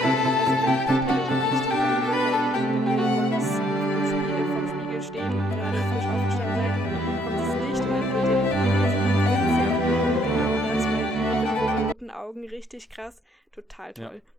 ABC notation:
X:1
M:4/4
L:1/16
Q:1/4=142
K:G
V:1 name="Violin"
a6 g2 a2 f2 a4 | g3 a b2 a2 g3 g f3 e | d12- d2 z2 | d3 e d3 f g3 f e2 d2 |
e6 B2 c3 d c3 e | d3 e d3 f g3 e B3 c | d8- d e f g a g f e |]
V:2 name="Violin"
A6 G2 A2 F2 A4 | G3 A B2 A2 G3 G F3 E | D12- D2 z2 | G B G B G B G B G B G B G B G B |
G E G E G E G E G c G c G c G c | G B G B G B G B G E G E G E G E | F A F A F3 G F3 A B3 z |]
V:3 name="Viola"
E2 E2 E2 E2 D2 D2 D2 D2 | D4 D4 A,8 | G,8 F,6 z2 | D B, D B, D B, D B, D B, D B, D B, D B, |
G, B, G, B, G, B, G, B, C E C E C E C E | D B, D B, D B, D B, G, B, G, B, G, B, G, B, | A, D A, D A, D A, D A, D A, D A, D A, D |]
V:4 name="Cello" clef=bass
C,2 C,2 C,2 C,2 C,2 C,2 C,2 C,2 | B,,8 C,8 | D,12- D,2 z2 | G,,4 G,,4 G,,4 G,,4 |
E,,4 E,,4 C,,4 C,,4 | G,,4 G,,4 E,,4 E,,4 | D,,4 D,,4 D,,4 D,,4 |]